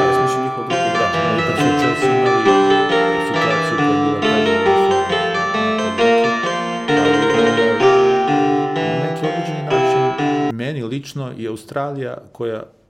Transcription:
Already playing: C3 E4 D5
0.70 F3 F4 C5
0.95 D5
1.14 E3
1.38 E5
1.58 D3 C5
1.82 E5
2.02 C3
2.26 D5
2.46 G3 D4 C5
2.71 A4
2.89 F3 A#4
3.34 E3 D5
3.41 E5
3.51 D5
3.78 D3
4.22 A3 F4 A4
4.46 A#4
4.66 G3
4.91 C5
5.10 F3 A4
5.35 D5
5.54 A3
5.79 C5
5.98 A#3 F4 A#4
6.24 D5
6.43 F3 C5
6.88 D3 A#4
6.97 C5
7.05 A#4
7.14 C5
7.22 A#4
7.30 C5
7.34 A#2
7.39 A#4
7.47 C5
7.57 A#4
7.80 C3 F4 G4
8.28 D3
8.76 E3
9.24 F3
9.71 C3 E4
10.19 D3

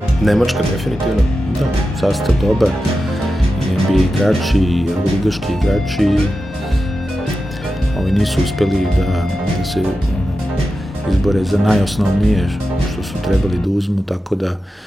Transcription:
0.08 F1 F2 C3, kick, ride
0.44 F2 C3 C5 D#5, ride
0.55 G4 A4 C5 D#5
0.63 A1 F2 D3, snare, ride
0.99 A1 F2 D3 G4 A4 C5 D#5, ride
1.18 C2 F2 C3, kick, ride
1.55 C2 F2 C3 C5 D#5, ride
1.64 G4 A4 C5 D#5
1.73 D2 F2 D3 G5, kick, snare, ride
1.77 G#5
2.09 D2 F2 D3 C5 D#5, ride
2.20 G4 A4 C5 D#5
2.28 C2 C3 G3, kick, ride
2.50 A#5
2.65 C3 G3 D5 E5, ride
2.71 G4 A#4 D5 E5 G#5
2.84 E2 C3 A3, snare, ride
2.88 D#5
3.07 E4 C5
3.19 E2 C3 A3 G4 A#4 D5 E5, ride
3.38 G2 C3 G3, kick, snare
3.60 snare
3.75 G2 C3 G3 D5 E5, snare
3.84 G4 A#4 D5 E5
3.94 A2 C3 A3, kick, snare
4.15 snare
4.30 E2 C3 A3 D5 E5, snare
4.40 G4 A#4 D5 E5
4.49 F1 F2 C3, kick, closed hi-hat
4.86 F2 C3 C5 D#5, closed hi-hat
4.95 G4 A4 C5 D#5
5.05 A1 F2 D3, snare, closed hi-hat
5.41 A1 F2 D3 G4 A4 C5 D#5 A5, snare, closed hi-hat
5.60 C2 F2 C3 F5, kick, closed hi-hat
5.97 C2 F2 C3 C5 D#5, closed hi-hat
6.06 G4 A4 C5 D#5
6.16 D2 F2 D3 C5, kick, snare, closed hi-hat
6.53 D2 F2 D3 C5 D#5, closed hi-hat
6.62 G4 A4 C5 F5
6.71 F1 F2 C3 C5, kick, closed hi-hat
7.08 F2 C3 B4 C5 D#5, closed hi-hat
7.18 G4 A4 C5 D5
7.26 A1 F2 D3 C5, snare, closed hi-hat
7.63 A1 F2 D3 G4 A4 C5 D#5, closed hi-hat
7.81 C2 F2 C3, kick, closed hi-hat
8.18 C2 F2 C3 C5 D#5, closed hi-hat
8.29 G4 A4 C5 D#5
8.36 D2 F2 D3 F5, kick, snare, closed hi-hat
8.73 D2 F2 D3 C5 D#5 F5, closed hi-hat
8.84 G4 A4 C5 D#5
8.91 F1 F2 C3, kick, closed hi-hat
9.28 F2 C3 C5 D5, closed hi-hat
9.38 G4 A4 C5 D#5
9.46 A1 F2 D3, snare, closed hi-hat
9.83 A1 F2 D3 G4 A4 C5 D5, closed hi-hat
10.01 C2 F2 C3, kick, closed hi-hat
10.39 C2 F2 C3 C5 F5, closed hi-hat
10.49 G4 A4 C5 D#5
10.57 D2 F2 D3, kick, snare, closed hi-hat
10.94 D2 F2 D3 C5 D#5, closed hi-hat
11.03 G4 A4 C5 D5
11.12 F1 F2 C3, kick, closed hi-hat
11.49 F2 C3 C5 D#5, closed hi-hat
11.59 G4 A4 C5 D#5
11.68 A1 F2 D3, snare, closed hi-hat
12.04 A1 F2 D3 G4 A4 C5 D#5, closed hi-hat
12.23 C2 F2 C3, kick, closed hi-hat
12.59 C2 F2 C3 C5 D#5, closed hi-hat
12.69 G4 A4 C5 D#5
12.78 D2 F2 D3, kick, snare, closed hi-hat
13.14 A1 F2 D3 C5 D#5, closed hi-hat
13.24 G4 A4 C5 D#5
13.33 A#1 A#2 F3, kick, closed hi-hat

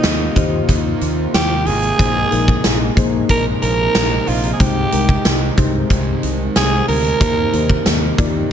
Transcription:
Already playing: C3 D#3 A#3 D#4 F4 G4 C5 D#5
0.02 D#2 D#3 A#3 D#4, snare, closed hi-hat, tambourine
0.36 D#2 A#3 D#4 G4 C5, kick, closed hi-hat
0.68 D#2 D#3 A#3 D#4, kick, closed hi-hat
1.01 D#2, closed hi-hat
1.34 D#2 G4, snare, closed hi-hat, tambourine
1.65 G#1 A#3 D#4 G#4, open hi-hat
1.83 closed hi-hat
1.98 A#1 A#2 F3 G#3 A#3 D#4 G#4 C5, kick, closed hi-hat
2.02 A#3
2.31 A#1 A#3 D#4 G#4 A#4, closed hi-hat
2.48 kick
2.64 A#1, snare, closed hi-hat, tambourine
2.97 A#1 A#3 D#4 G#4 C5, kick, closed hi-hat
3.29 A#1 A#2 F3 A#3 A#4, kick, closed hi-hat
3.62 A#1 A#4, closed hi-hat
3.95 A#1, snare, closed hi-hat, tambourine
4.26 A#1 F3 A#3 F4, open hi-hat
4.44 closed hi-hat
4.53 G#4
4.59 C2 G#2 C3 D#3 G#3 D#4 G4 C5, kick, closed hi-hat
4.92 C2 G#3 D#4 G4 A#4, closed hi-hat
5.09 kick
5.25 C2 G#2 D#3 G#3, snare, closed hi-hat, tambourine
5.57 C2 G#3 D#4 G4 C5, kick, closed hi-hat
5.90 C2 G#2 D#3 G#3, kick, closed hi-hat
6.23 C2, closed hi-hat
6.56 C2 G#4, snare, closed hi-hat, tambourine
6.88 D2 D#3 G#3 A#4, open hi-hat
7.04 closed hi-hat
7.20 D#2 D#3 A#3 D#4 G4 C5, kick, closed hi-hat
7.53 D#2 A#3 D#4 G4 C5, closed hi-hat
7.69 kick
7.85 D#2 D#3 A#3 D#4, snare, closed hi-hat, tambourine
8.18 D#2 A#3 D#4 F4 D5, kick, closed hi-hat
8.25 G4

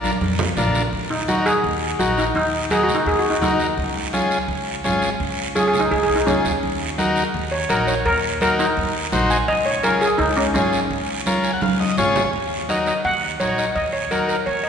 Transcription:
Already playing: D4 F4 A#4 D5
0.04 high conga, short guiro
0.21 F2, high conga, long guiro
0.39 low conga
0.57 A#1 D4 F4 A#4, low conga, short guiro
0.75 low conga, short guiro
0.92 D#2, high conga, long guiro
1.10 D#4
1.28 D#4 F#4 A#4, high conga, short guiro
1.46 G#4, short guiro
1.64 D#2, high conga, long guiro
1.99 A#1 D#4 F#4 A#4, high conga, short guiro
2.18 D#4, short guiro
2.34 D#2 D#4, high conga, long guiro
2.70 D#4 F#4 G#4 A#4, high conga, short guiro
2.83 F#4
2.88 low conga, short guiro
2.94 D#4
3.06 D#2 G#4, high conga, long guiro
3.19 F#4
3.30 D#4
3.41 D#2 D#4 F#4 A#4, high conga, low conga, short guiro
3.60 short guiro
3.77 C#2, high conga, long guiro
4.13 C#4 F4 G#4, high conga, short guiro
4.31 short guiro
4.48 C#2, high conga, long guiro
4.84 G#1 C#4 F4 G#4, high conga, short guiro
5.02 short guiro
5.20 C#2, high conga, long guiro
5.55 C#4 F4 G#4, high conga, short guiro
5.67 G#4
5.73 low conga, short guiro
5.80 D#4
5.91 C#2 G#4, high conga, long guiro
6.03 G#4
6.10 C2
6.16 D#4
6.26 C#2 C#4 F4 G#4, high conga, low conga, short guiro
6.45 D#2, short guiro
6.63 D#2, high conga, long guiro
6.98 D#4 F#4 A#4, high conga, short guiro
7.16 short guiro
7.34 D#2, high conga, long guiro
7.51 C#5
7.69 A#1 D#4 F#4 A#4, high conga, short guiro
7.87 C#5, short guiro
8.05 D#2 A#4, high conga, long guiro
8.41 D#4 F#4 A#4, high conga, short guiro
8.59 D#4, short guiro
8.77 D#2, high conga, long guiro
9.12 A#1 D#4 F#4 C5, high conga, low conga, short guiro
9.30 G#5, short guiro
9.48 C#2 D#5, high conga, long guiro
9.66 C#5
9.83 C#4 F4 G#4 A#4, high conga, short guiro
10.01 G#4, short guiro
10.18 C#2 D#4, long guiro
10.37 C#4
10.54 G#1 C#4 F4 G#4, high conga, short guiro
10.73 short guiro
10.90 C#2, high conga, long guiro
11.26 C#4 F4 A#4, high conga, short guiro
11.44 G#5, short guiro
11.53 F#5
11.61 C#2 F5, high conga, long guiro
11.80 D#5, high conga
11.97 G#1 C#4 F4 G#4 C#5, low conga, short guiro
12.15 low conga, short guiro
12.33 D#2, high conga, long guiro
12.69 D#4 F#4 A#4 D#5, high conga, short guiro
12.87 D#5, short guiro
13.04 D#2 F#5, high conga, long guiro
13.40 A#1 D#4 F#4 A#4 C#5, high conga, short guiro
13.58 D#5, short guiro
13.75 D#2 D#5, high conga, long guiro
13.93 C#5
14.11 D#4 F#4 A#4, high conga, short guiro
14.28 A#4, short guiro
14.46 D#2 C#5, high conga, long guiro
14.64 D#5

